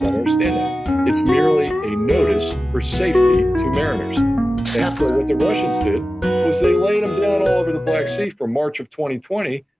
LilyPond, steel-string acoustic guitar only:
\new Staff \with { instrumentName = "Steel-string acoustic guitar" } { \time 4/4 \key e \major \tempo 4 = 146 << { r4 <fis b dis' fis'>8 <dis' fis'>8 r4 <fis b dis' fis'>8 <dis' fis'>8 | r4 <e gis b e'>8 <b e'>8 r4 <e gis b e'>4 | r4 <fis ais cis' fis'>4 r2 | r4 <fis b dis' fis'>4 r4 <fis b dis' fis'>8 <dis' fis'>8 |
r4 <e gis b e'>4 r4 <e gis b e'>8 <b e'>8 | } \\ { b,2 fis,2 | e,2 b,2 | fis,2 gis,4 ais,4 | b,2 fis,2 |
e,2 b,2 | } >> }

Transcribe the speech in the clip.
don't understand that. It's merely a notice for safety to mariners. And so what the Russians did was they laid them down all over the Black Sea from March of 2020